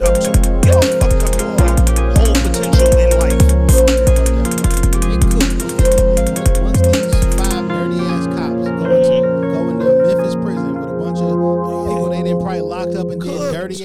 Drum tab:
HH |x--x--x--x--x-----x--x--x--x--x--x--x-x-x-x-----|x--x--x--x--x-----x--x--x--x--x--x--x-x-x-x-----|x--x--x--x--x-----o--x--x--x--x--x--x-----x-x-x-|x-xxx-x--x--x-----x--x--x--x--x--x--x-x-x-x-----|
SD |------------------------o-----------------------|------------------------o-----------------------|------------------------o-----------------------|------------------------o-----------------------|

HH |x--x--x--x--x-----x--x--x--x--x--x--x-x-x-x-----|------------------------------------------------|------------------------------------------------|------------------------------------------------|
SD |------------------------o-----------------------|------------------------------------------------|------------------------------------------------|------------------------------------------------|

HH |------------------------------------------------|
SD |------------------------------------------------|